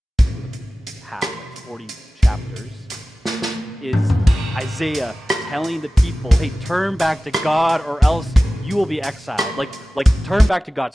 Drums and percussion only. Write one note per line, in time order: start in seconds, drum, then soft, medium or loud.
0.19 kick medium
0.19 closed hi-hat medium
0.53 closed hi-hat soft
0.87 closed hi-hat medium
1.21 cross-stick medium
1.21 closed hi-hat soft
1.56 closed hi-hat soft
1.89 closed hi-hat soft
2.22 kick medium
2.22 closed hi-hat medium
2.56 closed hi-hat soft
2.90 cross-stick soft
2.90 closed hi-hat medium
3.25 snare soft
3.42 snare soft
3.93 mid tom medium
4.10 floor tom medium
4.27 kick medium
4.27 crash medium
4.60 closed hi-hat soft
4.94 closed hi-hat medium
5.29 cross-stick medium
5.29 closed hi-hat medium
5.64 closed hi-hat soft
5.97 kick medium
5.97 closed hi-hat medium
6.31 kick medium
6.31 closed hi-hat medium
6.66 closed hi-hat soft
7.00 cross-stick soft
7.00 closed hi-hat medium
7.33 cross-stick medium
7.33 closed hi-hat medium
7.69 closed hi-hat soft
8.02 kick medium
8.02 closed hi-hat medium
8.36 kick medium
8.36 closed hi-hat medium
8.71 closed hi-hat soft
9.03 closed hi-hat medium
9.38 cross-stick medium
9.38 closed hi-hat medium
9.73 closed hi-hat soft
10.06 kick medium
10.06 closed hi-hat medium
10.40 kick medium
10.40 closed hi-hat medium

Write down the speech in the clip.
or the half, like 40 chapters, is Isaiah telling the people, hey, turn back to God or else you will be exiled. Like, like turn back to God.